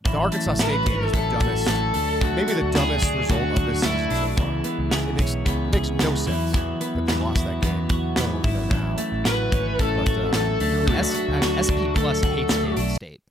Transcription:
<<
  \new Staff \with { instrumentName = "Lead electric guitar" } { \time 4/4 \key a \major \tempo 4 = 111 r4 b'4 a'4 a'4 | fis'4 gis'4 fis'4 e'8. r16 | r1 | r1 |
r4 b'4 a'4 a'4 | fis'2 a'4. r8 | }
  \new Staff \with { instrumentName = "Clean electric guitar" } { \time 4/4 \key a \major e8 a8 e'16 fis'16 cis'8 a8 fis'8 a8 a8 | a8 a8 e'16 fis'16 d'8 a8 fis'8 a8 d'8 | e8 b8 gis'8 cis'8 b8 gis'8 b8 e8 | e8 b8 e'16 fis'16 e'8 b8 fis'8 b8 e'8 |
e8 a8 fis'8 cis'8 a8 fis'8 a8 a8 | a8 a8 fis'8 d'8 a8 fis'8 a8 d'8 | }
  \new Staff \with { instrumentName = "Clean electric guitar" } { \time 4/4 \key a \major <a, fis cis' e'>8 <fis cis' e'>8 <a, fis cis' e'>8 <fis cis' e'>8 <a, fis cis' e'>4 <a, fis cis' e'>8 <fis a d'>8 | <d fis a d'>8 <fis a d'>8 <d fis a d'>8 <fis a d'>8 <d fis a d'>4 <d fis a d'>8 <fis a d'>8 | <cis gis b e'>8 <gis b e'>8 <cis gis b e'>8 <gis b e'>8 <cis gis b e'>4 <cis gis b e'>8 <fis b e'>8 | <e fis b e'>8 <fis b e'>8 <e fis b e'>8 <fis b e'>8 <e fis b e'>4 <e fis b e'>8 <fis b e'>8 |
<a, fis cis' e'>8 <fis cis' e'>8 <a, fis cis' e'>8 <fis cis' e'>8 <a, fis cis' e'>4 <a, fis cis' e'>8 <fis a d'>8 | <d fis a d'>8 <fis a d'>8 <d fis a d'>8 <fis a d'>8 <d fis a d'>4 <d fis a d'>8 <fis a d'>8 | }
  \new Staff \with { instrumentName = "Picked electric bass" } { \clef bass \time 4/4 \key a \major a,,8 r16 a,,16 a,,8 gis,,8 a,,8 a,,8 a,,8 d,8~ | d,8 r16 d,16 d,8 d,8 d,8 d,8 d,8 b,,8 | cis,8 r16 cis,16 cis,8 b,,8 cis,8 cis,8 cis,8 e,8~ | e,8 r16 e,16 e,8 e,8 e,8 e,8 e,8 gis,,8 |
a,,8 r16 a,,16 a,,8 gis,,8 a,,8 a,,8 a,,8 d,8~ | d,8 r16 d,16 d,8 d,8 d,8 d,8 d,8 b,,8 | }
  \new DrumStaff \with { instrumentName = "Drums" } \drummode { \time 4/4 <hh bd>8 hh8 <hh sn>8 <hh bd>8 <hh bd>8 <hh bd>8 <hh sn>8 hho8 | <hh bd>8 hh8 <hh sn>8 <hh bd>8 <hh bd>8 <hh bd>8 <hh sn>8 hho8 | <hh bd>8 hh8 <hh sn>8 <hh bd>8 <hh bd>8 <hh bd>8 <hh sn>8 hho8 | <hh bd>8 hh8 <hh sn>8 <hh bd>8 <hh bd>8 <hh bd>8 <hh sn>8 <hho bd>8 |
<hh bd>8 hh8 <hh sn>8 <hh bd>8 <hh bd>8 <hh bd>8 <hh sn>8 hho8 | <hh bd>8 hh8 <hh sn>8 <hh bd>8 <hh bd>8 <hh bd>8 <hh sn>8 hho8 | }
>>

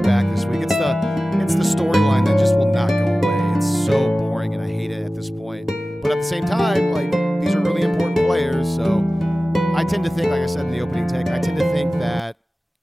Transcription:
\new Staff \with { instrumentName = "Nylon-string guitar" } { \time 3/4 \key d \minor \tempo 4 = 87 << { bes'4 e''4. r8 | b'8 cis''4 d''8 b'4 | a'2~ a'8 bes'8 | a'8. g'16 a'16 bes'16 c''8 d''16 c''16 a'16 bes'16 |
a'4 g'4 b'4 | a'4. d''16 bes'16 c''4 | } \\ { g,16 e16 bes16 e'8 e16 bes16 e'16 g16 e16 bes16 e'16 | gis,16 eis16 d'16 eis'8 eis16 d'16 eis'16 d16 eis16 d'16 eis'16 | <a, e cis'>2. | d8 f8 d'8 f8 g8 f8 |
e,8 e8 g8 e8 fis8 e8 | f,8 d8 f8 d8 e8 d8 | } >> }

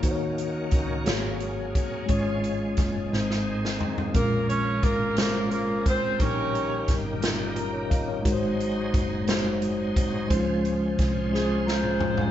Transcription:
<<
  \new Staff \with { instrumentName = "Saxophone section" } { \time 6/8 \key des \major \tempo 4. = 58 << { r2. | r2. | bes'8 des''8 bes'4 bes'8 c''8 | des''4 r2 |
r2. | r4. aes'8 c''4 | } \\ { r2. | r2. | <des' f'>4 <des' f'>4. r8 | g'4. r4. |
r2. | r2 <f' aes'>4 | } >> }
  \new Staff \with { instrumentName = "Tine electric piano" } { \time 6/8 \key des \major << { r2. | r2. | r2. | r2 <bes' bes''>16 des''16 <ees'' f''>16 des''16~ |
des''16 r2 r8. | r2 bes''8 aes''16 f''16 | } \\ { <bes ees' ges' c'' des''>4~ <bes ees' ges' c'' des''>16 r16 <bes ges' aes' des''>4~ <bes ges' aes' des''>16 r16 | <aes des' f' des''>4~ <aes des' f' des''>16 r16 <aes c' ees' c''>4~ <aes c' ees' c''>16 r16 | <aes c' des' f' bes'>4~ <aes c' des' f' bes'>16 r16 <aes des' f' c''>4~ <aes des' f' c''>16 r16 | <g des' ees' bes'>4~ <g des' ees' bes'>16 r16 <g des' ees' f'>4~ <g des' ees' f'>16 r16 |
<aes ees' ges' bes' c''>4~ <aes ees' ges' bes' c''>16 r16 <aes ees' ges' c''>4~ <aes ees' ges' c''>16 r16 | <aes des' ees' f' c''>4~ <aes des' ees' f' c''>16 r16 <aes des' f' c''>4~ <aes des' f' c''>16 r16 | } >> }
  \new Staff \with { instrumentName = "Tine electric piano" } { \clef bass \time 6/8 \key des \major ees4. aes,4. | aes,4. aes,4. | bes,4. r4. | bes,4. r4. |
aes,4. r4. | f4. r4. | }
  \new Staff \with { instrumentName = "Tenor saxophone" } { \time 6/8 \key des \major r2. | r2. | bes8 des'8 bes8 bes8 bes8 c'8 | des'4 r2 |
r2. | r2. | }
  \new Staff \with { instrumentName = "Tonewheel organ" } { \time 6/8 \key des \major << { ges'4. aes'4. | aes'2.~ | aes'2. | g'2. |
aes'2.~ | aes'2. | } \\ { des'2.~ | des'4. c'4. | des2.~ | des2. |
ees'2. | des'2. | } >> }
  \new Staff \with { instrumentName = "Tonewheel organ" } { \clef bass \time 6/8 \key des \major << { bes2. | aes2. | bes2.~ | bes2. |
c''2.~ | c''2. | } \\ { ees4. ges4. | f4. ees4. | f2. | ees2. |
ges2. | f2. | } >> }
  \new Staff \with { instrumentName = "Fingered electric bass" } { \clef bass \time 6/8 \key des \major ees,4 des,8 aes,,4 r8 | aes,,4 ges,,8 aes,,4 r8 | bes,,4 aes,,2 | bes,,4 g,,2 |
aes,,4 ges,,2 | des,4 c,2 | }
  \new DrumStaff \with { instrumentName = "Drums" } \drummode { \time 6/8 <hh bd>8 hh8 <hh bd>8 <hh sn>8 hh8 <hh bd>8 | <hh bd>8 hh8 <hh bd sn>8 sn16 sn8 sn16 tomfh16 tomfh16 | <hh bd>8 hh8 <hh bd>8 <hh sn>8 hh8 <hh bd>8 | <hh bd>8 hh8 <hh bd sn>8 <hh sn>8 hh8 <hh bd>8 |
<hh bd>8 hh8 <hh bd>8 <hh sn>8 hh8 <hh bd>8 | <hh bd>8 hh8 <hh bd sn>8 sn8 sn16 toml16 tomfh16 tomfh16 | }
>>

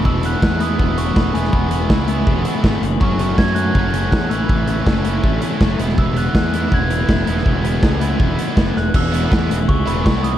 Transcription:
<<
  \new Staff \with { instrumentName = "Glockenspiel" } { \time 4/4 \key e \mixolydian \tempo 4 = 162 e'''8 fis'''8 fis'''8 dis'''4 cis'''8 b''8 gis''8 | b''2. r4 | cis'''8 cis'''8 gis'''8 fis'''4. fis'''8 e'''8~ | e'''8 r2. r8 |
e'''8 fis'''8 fis'''4 gis'''2~ | gis'''2. r8 fis'''8 | e'''2 cis'''8 b''8 cis'''8 dis'''8 | }
  \new Staff \with { instrumentName = "Overdriven electric guitar" } { \time 4/4 \key e \mixolydian e8 b8 gis'8 e'8 b8 e'8 b8 e8 | e8 b8 gis'8 e'8 b8 e'8 b8 e8 | fis8 a8 a'8 cis'8 a8 cis'8 a8 e8 | e8 a8 a'8 cis'8 a8 cis'8 a8 e8 |
e8 b8 gis'8 e'8 b8 e'8 b8 e8 | e8 b8 gis'8 e'8 b8 e'8 b8 e8 | <e b e' gis'>8 <b e' gis'>8 <e b e' gis'>8 <b e' gis'>8 <e b e' gis'>8 <b e' gis'>8 <e b e' gis'>4 | }
  \new Staff \with { instrumentName = "Distorted electric guitar" } { \time 4/4 \key e \mixolydian <e gis b e'>4. <e gis b e'>2 <e gis b e'>8~ | <e gis b e'>4. <e gis b e'>2 r8 | <fis a cis' fis'>2 <fis a cis' fis'>4. <a, e a cis' e'>8~ | <a, e a cis' e'>4. <a, e a cis' e'>2 <e gis b e'>8~ |
<e gis b e'>4. <e gis b e'>2 <e gis b e'>8~ | <e gis b e'>4. <e gis b e'>2 r8 | r8 <e gis b e'>8 <e gis b e'>8 r4 <e gis b e'>8 <e gis b e'>8 r8 | }
  \new Staff \with { instrumentName = "Fingered electric bass" } { \clef bass \time 4/4 \key e \mixolydian e,,4 e,4 e,,4 e,,8 e,,8 | e,,4 cis,4 e,,8 r8 gis,,8 fis,,8 | fis,,4 fis,4 fis,,4 e,8 a,,8 | a,,4 fis,,4 a,,8 r8 fis,,8 e,,8~ |
e,,4 e,4 e,,4 e,,8 e,,8 | e,,4 cis,4 e,,8 r8 fis,,8 e,,8 | e,,4 e,8 e,,8 cis,8 e,,8 bis,,4 | }
  \new DrumStaff \with { instrumentName = "Drums" } \drummode { \time 4/4 bd8 hh8 <bd sn>8 hh8 bd8 hh8 <bd sn>8 <hh sn>16 sn16 | bd8 hh8 <bd sn>8 hh8 bd8 hh8 <bd sn>8 <hh sn>8 | bd8 hh8 <bd sn>8 hh8 bd8 hh8 <bd sn>8 <hh sn>8 | bd8 hh8 <bd sn>8 hh8 bd8 hh8 <bd sn>8 <hh sn>16 sn16 |
bd8 hh8 <bd sn>8 hh8 bd8 hh8 <bd sn>8 hh16 sn16 | bd8 hh8 <bd sn>8 hh8 bd8 hh8 <bd sn>8 sn8 | <cymc bd>8 hh8 <bd sn>8 hh8 bd8 hh8 <bd sn>8 hh8 | }
>>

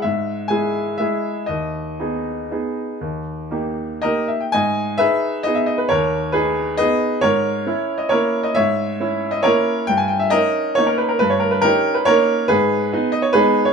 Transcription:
\new Staff \with { instrumentName = "Grand piano" } { \time 3/4 \key gis \minor \tempo 4 = 134 << { e''4 gis''4 e''4 | dis''2.~ | dis''2 <ais' dis''>8 e''16 g''16 | <dis'' gis''>4 <b' e''>4 dis''16 e''16 dis''16 b'16 |
<ais' cis''>4 <gis' b'>4 <b' dis''>4 | <ais' cis''>4.~ <ais' cis''>16 dis''16 <ais' cis''>8. dis''16 | <cis'' e''>4.~ <cis'' e''>16 dis''16 <ais' cis''>4 | g''16 gis''16 g''16 e''16 <ais' dis''>4 cis''16 ais'16 b'16 ais'16 |
b'16 cis''16 ais'16 b'16 <g' ais'>8. b'16 <ais' cis''>4 | <gis' b'>4. dis''16 cis''16 <gis' b'>8. cis''16 | } \\ { gis,4 <gis e' gis'>4 <gis e' gis'>4 | dis,4 <b dis' gis'>4 <b dis' gis'>4 | dis,4 <ais dis' g'>4 <ais dis' g'>4 | gis,4 <dis' gis'>4 <b dis' gis'>4 |
dis,4 dis'4 <b dis' gis'>4 | gis,4 <cis' e'>4 <ais cis' e'>4 | gis,4 <cis' e'>4 <ais cis' e'>4 | g,4 <cis' dis'>4 <ais cis' dis'>4 |
g,4 <cis' dis'>4 <ais cis' dis'>4 | gis,4 <b dis'>4 <gis b dis'>4 | } >> }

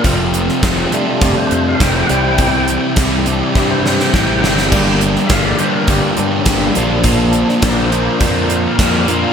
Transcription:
<<
  \new Staff \with { instrumentName = "Tonewheel organ" } { \time 4/4 \key c \dorian \tempo 4 = 103 r4. d'16 f'16 g'16 c''8 f''16 g''8 <fis'' g''>8~ | <fis'' g''>8 r4 d'16 g'16 g'16 c''8 g''16 g''8 <fis'' g''>8~ | <fis'' g''>8 r8 <e'' f''>16 d''16 c''16 bes'16 g'16 f'16 d'16 cis'16 c'16 bes16 g8 | bes8 r8 d''16 <b' c''>4. bes'16 bes'8 f'8 | }
  \new Staff \with { instrumentName = "Tonewheel organ" } { \time 4/4 \key c \dorian r4. <g a>4. r8 <g c' e'>8 | r2 <g c' e'>8 r4. | <g bes d'>8 r2. <f bes d'>8~ | <f bes d'>4. <f bes d'>8 r2 | }
  \new Staff \with { instrumentName = "Overdriven electric guitar" } { \clef bass \time 4/4 \key c \dorian <f, c f a c' f'>4 <f, c f a c' f'>8 <f, c f a c' f'>8 <f, c f a c' f'>4 <f, c f a c' f'>8 <c e g c' g'>8 | <c e g c' g'>4 <c e g c' g'>8 <c e g c' g'>8 <c e g c' g'>4 <c e g c' g'>8 <c e g c' g'>8 | <g, d g bes d' g'>4 <g, d g bes d' g'>8 <g, d g bes d' g'>8 <g, d g bes d' g'>4 <g, d g bes d' g'>8 <bes, d bes d' f'>8 | <bes, d bes d' f'>4 <bes, d bes d' f'>8 <bes, d bes d' f'>8 <bes, d bes d' f'>4 <bes, d bes d' f'>8 <bes, d bes d' f'>8 | }
  \new Staff \with { instrumentName = "Distorted electric guitar" } { \clef bass \time 4/4 \key c \dorian <f, c f a c'>4 <f, c f a c'>8 <f, c f a c'>8 <f, c f a c'>4 <f, c f a c'>8 <c g c' e'>8 | <c g c' e'>4 <c g c' e'>8 <c g c' e'>8 <c g c' e'>4 <c g c' e'>8 <c g c' e'>8 | <g, d g bes d'>4 <g, d g bes d'>8 <g, d g bes d'>8 <g, d g bes d'>4 <g, d g bes d'>8 <bes, f bes d'>8 | <bes, f bes d'>4 <bes, f bes d'>8 <bes, f bes d'>8 <bes, f bes d'>4 <bes, f bes d'>8 <bes, f bes d'>8 | }
  \new Staff \with { instrumentName = "Overdriven electric guitar" } { \clef bass \time 4/4 \key c \dorian r1 | r1 | <g, d g>4 <g, d g>8 <g, d g>8 <g, d g>4 <g, d g>8 <bes, f bes>8 | <bes, f bes>4 <bes, f bes>8 <bes, f bes>8 <bes, f bes>4 <bes, f bes>8 <bes, f bes>8 | }
  \new Staff \with { instrumentName = "Picked electric bass" } { \clef bass \time 4/4 \key c \dorian f,,4 f,,8 r8 f,,16 r16 f,8 f,,8 c,8~ | c,4 c,4 g,4 a,,8 g,,8 | g,,4 g,,8 r8 g,,16 r16 g,8 g,,8 bes,,8~ | bes,,4 bes,,4 f,4 f,4 | }
  \new DrumStaff \with { instrumentName = "Drums" } \drummode { \time 4/4 <hh bd>8 hh16 sn16 <hh bd sn>8 hh8 <hh bd>8 hh8 <hh bd sn>8 hh8 | <hh bd>8 hh8 <hh bd sn>8 hh8 <bd sn>8 sn16 sn16 <bd sn>8 sn16 sn16 | <cymc bd>8 hh16 sn16 <hh bd sn>8 hh8 <hh bd>8 hh8 <hh bd sn>8 hh8 | <hh bd>8 hh16 sn16 <hh bd sn>8 hh8 <hh bd>8 hh8 <hh bd sn>8 hh8 | }
>>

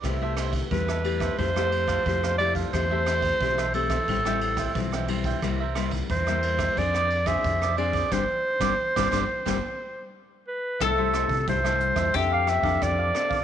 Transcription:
<<
  \new Staff \with { instrumentName = "Cavaquinho" } { \time 4/4 \key c \major \tempo 4 = 89 <e' a' c'' e''>16 <a' c'' e''>16 <e' a' c'' e''>16 r16 <e' a' c'' e''>16 <a' e''>8 <a' c'' e''>16 <e' a' c'' f''>16 <a' c'' f''>16 r16 <a' c'' f''>8 <a' c'' f''>16 <e' a' f''>16 <a' c'' f''>16 | <e' a' c'' e''>16 <a' c'' e''>16 <e' a' c'' e''>16 r16 <e' a' c'' e''>16 <a' c'' e''>8 <a' c'' e''>16 <a' c'' e'' g''>16 <c'' e'' g''>16 r16 <c'' e'' g''>8 <c'' e'' g''>16 <a' c'' e'' g''>16 <c'' e'' g''>16 | <e' bes' c'' e''>16 <bes' c'' e''>16 <e' bes' c'' e''>16 r16 <e' bes' c'' e''>16 <bes' c'' e''>8 <bes' c'' e''>16 <f' aes' c'' d''>16 <aes' c'' d''>16 r16 <aes' c'' d''>8 <aes' c'' d''>16 <f' aes' c''>16 <aes' c'' d''>16 | <g' c'' d''>16 r8 <g' c'' d''>16 r16 <g' c'' d''>16 <g' c'' d''>16 r16 <g' c'' d''>16 r4. r16 |
<e' a' c'' e''>16 <a' c'' e''>16 <e' a' c'' e''>16 r16 <e' a' c'' e''>16 <a' c'' e''>8 <a' c'' e''>16 <d' a' d'' f''>16 <a' d'' f''>16 r16 <a' d'' f''>8 <a' d'' f''>16 <d' a' d'' f''>16 <a' d'' f''>16 | }
  \new Staff \with { instrumentName = "Clarinet" } { \time 4/4 \key c \major r4 b'4 c''4. d''8 | c''4. a'2 r8 | r4 c''4 d''8. e''8. d''8 | c''2. r8 b'8 |
a'4 c''4 e''16 f''16 e''8 d''4 | }
  \new Staff \with { instrumentName = "Mandolin" } { \time 4/4 \key c \major r1 | r1 | r1 | r1 |
a'2 g'2 | }
  \new Staff \with { instrumentName = "Nylon-string guitar" } { \time 4/4 \key c \major << { <a e' g'>16 <a e' g'>8. <a e' g'>16 r16 <a e' g'>8 <a e' g'>16 <a e' g'>8. <a e' g'>8 <a e' g'>8 | <a c' g'>16 <a c' g'>8. <a c' g'>16 r16 <a c' g'>16 r16 <g c' e'>16 <g c' e'>8. <g c' e'>8 <g c' e'>8 | <g bes e'>16 r16 <g bes e'>8 r16 <g bes e'>8. <c' d' aes'>8. <c' d' aes'>8. <c' d' aes'>8 | <g c' d'>16 r8 <g c' d'>16 r16 <g c' d'>16 <g c' d'>16 r16 <g c' d'>16 r4. r16 |
<g a e'>16 <g a e'>8. <g a e'>16 <g a e'>8. <c' d' a'>8 r16 <c' d' a'>8. <c' d' a'>16 r16 | } \\ { c4 g4 f4 c4 | e4 e4 a,4 e4 | c4 g,4 f4 c4 | r1 |
c4 g,4 f4 c4 | } >> }
  \new Staff \with { instrumentName = "Fingered electric bass" } { \clef bass \time 4/4 \key c \major c,4 e,4 f,4 f,4 | e,4 b,,4 a,,4 b,,4 | c,4 e,4 f,4 f,4 | g,,16 r8 g,,16 r16 g,,16 g,,16 r16 g,,16 r4. r16 |
c,8. c16 c,8. e,16 f,8. f,16 f,8 r8 | }
  \new DrumStaff \with { instrumentName = "Drums" } \drummode { \time 4/4 <bd cymr ss>8 <cymr ss>16 <bd cymr>16 <bd cymr>16 ss16 cymr16 <bd cymr ss>16 <bd cymr>16 ss16 cymr16 <bd cymr ss>16 <bd cymr>16 ss16 cymr16 <bd cymr>16 | <bd cymr ss>8 <cymr ss>16 <bd cymr>16 <bd cymr>16 ss16 cymr16 <bd cymr ss>16 <bd cymr>16 ss16 cymr16 <bd cymr ss>16 <bd cymr>16 ss16 cymr16 <bd cymr>16 | <bd cymr ss>8 <cymr ss>16 <bd cymr>16 <bd cymr>16 ss16 cymr16 <bd cymr ss>16 <bd cymr>16 ss16 cymr16 <bd cymr ss>16 <bd cymr>16 ss16 cymr16 <bd cymr>16 | <bd sn>8. <bd sn>16 r16 <bd sn>16 <bd sn>8 <bd sn>4 r4 |
<hh bd ss>8 <hh ss>16 <hh bd>16 <hh bd>16 ss16 hh16 <hh bd ss>16 <hh bd>8 <hh ss>16 bd16 <hh bd ss>8 <hh ss>16 bd16 | }
>>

